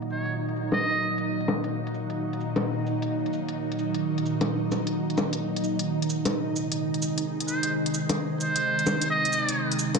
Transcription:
0.00 5.83 A#2 medium
0.00 9.99 D#3 medium
0.00 5.83 F#3 medium
0.00 9.99 D#4 medium
0.00 closed hi-hat soft
0.10 0.35 C#5 medium
0.10 cabasa medium
0.25 closed hi-hat soft
0.49 closed hi-hat soft
0.56 cabasa medium
0.72 1.19 D#5 medium
0.72 closed hi-hat soft
0.72 low bongo medium
1.03 cabasa medium
1.18 closed hi-hat medium
1.41 closed hi-hat soft
1.48 low bongo medium
1.48 cabasa medium
1.64 closed hi-hat medium
1.87 closed hi-hat soft
1.94 cabasa medium
2.10 closed hi-hat soft
2.33 closed hi-hat soft
2.40 cabasa medium
2.56 closed hi-hat soft
2.56 low bongo soft
2.87 cabasa medium
3.02 closed hi-hat soft
3.26 closed hi-hat soft
3.33 cabasa medium
3.49 closed hi-hat medium
3.72 closed hi-hat soft
3.79 cabasa medium
3.94 closed hi-hat soft
4.18 closed hi-hat soft
4.26 cabasa medium
4.41 closed hi-hat soft
4.41 low bongo soft
4.72 low bongo soft
4.72 cabasa medium
4.87 closed hi-hat soft
5.10 closed hi-hat soft
5.18 low bongo medium
5.18 cabasa medium
5.33 closed hi-hat soft
5.56 closed hi-hat soft
5.64 cabasa medium
5.79 closed hi-hat soft
5.88 9.99 C3 medium
5.88 9.99 G#3 medium
6.02 closed hi-hat soft
6.10 cabasa medium
6.25 closed hi-hat soft
6.25 low bongo soft
6.56 cabasa medium
6.72 closed hi-hat soft
6.94 closed hi-hat soft
7.02 cabasa medium
7.18 closed hi-hat soft
7.40 closed hi-hat soft
7.48 7.73 C5 medium
7.48 cabasa medium
7.63 closed hi-hat soft
7.86 closed hi-hat soft
7.94 cabasa medium
8.09 closed hi-hat soft
8.09 low bongo medium
8.41 9.07 C5 medium
8.41 cabasa medium
8.56 closed hi-hat soft
8.79 closed hi-hat soft
8.86 low bongo medium
8.86 cabasa medium
9.01 closed hi-hat soft
9.11 9.77 D#5 medium
9.25 closed hi-hat soft
9.33 cabasa medium
9.49 closed hi-hat soft
9.71 closed hi-hat soft
9.79 cabasa medium
9.95 closed hi-hat soft
9.95 low bongo medium

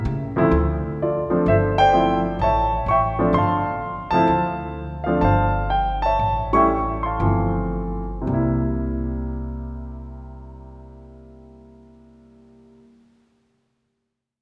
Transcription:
0.05 0.51 C#3 medium
0.36 0.51 D2 medium
0.36 0.51 F3 medium
0.36 0.52 A3 medium
0.36 0.52 C4 medium
0.36 0.52 E4 medium
0.51 1.26 D2 medium
1.02 1.45 F4 medium
1.02 1.45 A4 medium
1.02 1.45 D5 medium
1.30 1.45 F3 medium
1.30 1.45 A3 medium
1.30 1.45 C4 medium
1.30 1.46 D4 medium
1.30 muted upright bass stroke soft
1.46 2.36 G1 medium
1.46 2.38 A4 medium
1.46 1.79 C5 medium
1.46 1.55 E5 medium
1.78 2.38 C5 medium
1.78 2.38 D5 medium
1.78 2.21 G5 loud
1.93 2.21 F3 medium
1.93 2.21 A3 medium
1.93 2.21 C4 medium
1.93 2.21 E4 medium
2.39 2.83 A1 medium
2.39 2.85 A5 medium
2.43 3.32 C#5 medium
2.43 2.89 E5 medium
2.86 3.30 A1 medium
2.86 3.36 C#6 medium
2.91 3.33 E5 medium
2.91 3.33 G5 medium
3.19 3.33 F3 medium
3.19 3.33 A3 medium
3.19 3.33 C4 medium
3.19 3.34 D4 medium
3.33 4.07 G1 medium
3.33 4.14 C6 medium
3.38 4.13 F5 medium
3.38 4.09 A5 medium
4.11 4.27 C#2 medium
4.11 4.27 F3 medium
4.11 4.27 A3 medium
4.11 4.27 C4 medium
4.11 5.03 C5 medium
4.11 5.02 F5 medium
4.11 5.08 A5 loud
4.15 4.28 E4 medium
4.28 5.18 D2 medium
5.04 5.21 F3 medium
5.04 5.21 A3 medium
5.04 5.22 C4 medium
5.04 5.22 D4 medium
5.04 5.20 F5 medium
5.21 6.15 G1 medium
5.21 6.16 C5 medium
5.21 6.17 F5 medium
5.21 5.67 A5 medium
5.70 6.00 G5 medium
6.02 7.00 C#5 medium
6.02 6.55 E5 medium
6.02 6.49 A5 loud
6.19 7.17 A1 medium
6.53 6.68 G3 medium
6.53 6.68 A3 medium
6.53 6.69 C#4 medium
6.53 6.69 E4 medium
6.53 7.19 E5 medium
6.53 7.19 G5 medium
6.53 7.05 C#6 loud
7.03 8.06 F5 medium
7.03 8.06 A5 medium
7.03 7.69 C6 medium
7.20 8.23 G1 medium
7.20 8.03 E3 medium
7.20 8.02 F3 soft
7.20 8.02 A3 soft
7.20 8.02 C4 soft
8.22 12.75 C3 medium
8.26 12.77 C2 medium
8.26 12.79 G3 medium
8.26 12.83 A#3 medium
8.33 12.87 E4 medium

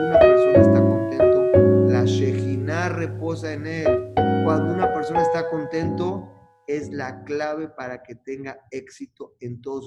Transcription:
0.00 0.13 A#4 medium
0.00 0.17 F#5 medium
0.14 0.21 E5 medium
0.21 0.53 F#4 medium
0.21 0.55 D#5 medium
0.55 0.85 G#2 soft
0.55 0.85 F#3 soft
0.55 0.85 C#4 medium
0.55 1.18 E4 medium
0.55 1.23 C#5 medium
1.20 1.52 F#4 medium
1.20 1.54 D#5 medium
1.54 4.14 G#2 soft
1.54 4.14 F#3 soft
1.54 4.15 C#4 medium
1.54 2.50 F#4 medium
1.54 2.49 C#5 medium
3.86 3.94 F#4 medium
3.86 3.93 D#5 medium
4.17 4.63 G#2 soft
4.17 4.63 F#3 soft
4.17 4.64 C#4 medium
4.17 4.80 A#4 medium
4.17 4.81 F#5 medium
4.82 5.14 A#4 medium
4.82 5.13 F#5 medium
5.15 8.75 B4 medium
5.15 8.74 G#5 medium
5.82 6.12 G#2 soft
5.82 6.12 F#3 soft
5.82 6.12 C#4 medium
6.81 7.27 G#2 soft
6.81 7.27 F#3 soft
6.81 7.27 C#4 medium

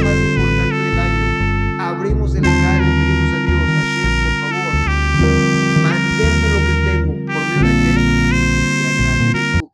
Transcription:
0.00 0.23 F1 medium
0.00 2.36 D3 medium
0.00 2.37 G3 medium
0.00 2.38 C4 medium
0.00 2.39 F4 medium
0.00 2.43 A4 medium
0.00 0.38 C5 medium
0.37 0.64 A1 medium
0.37 0.73 B4 medium
0.71 2.08 A4 medium
0.92 1.30 A1 medium
1.40 1.67 G1 medium
2.09 2.36 C2 medium
2.38 5.12 D3 medium
2.38 5.13 G3 medium
2.42 3.29 D#2 medium
2.42 5.14 C4 medium
2.42 5.15 F4 medium
2.42 2.81 C5 medium
2.47 5.16 A5 medium
2.79 3.46 A#4 medium
3.47 3.64 D#2 medium
3.47 4.53 A#4 medium
3.68 3.78 D#3 medium
3.82 muted fingered electric bass stroke soft
4.03 4.30 A#1 medium
4.51 4.89 A4 medium
4.73 4.82 D2 medium
4.86 5.13 D2 medium
4.86 5.93 G4 medium
5.14 7.53 D3 medium
5.14 5.25 F3 soft
5.19 5.36 D#2 medium
5.19 7.56 C4 medium
5.19 7.57 F4 medium
5.23 7.56 G3 medium
5.23 7.58 A#4 medium
5.54 muted fingered electric bass stroke soft
5.76 5.85 D#3 medium
5.91 7.01 A#4 loud
6.10 muted fingered electric bass stroke soft
6.23 7.08 D#2 medium
7.28 7.64 G4 medium
7.55 9.61 D3 medium
7.55 9.61 G3 medium
7.60 8.61 A#1 medium
7.60 9.61 C4 medium
7.60 9.61 F4 medium
7.60 7.98 A4 medium
7.65 9.61 A#3 medium
7.97 8.33 A#4 loud
8.32 9.33 C5 loud
8.99 9.15 A#1 medium
9.20 9.30 A#2 loud
9.33 9.61 A#4 medium
9.33 muted fingered electric bass stroke soft
9.54 9.61 F2 medium

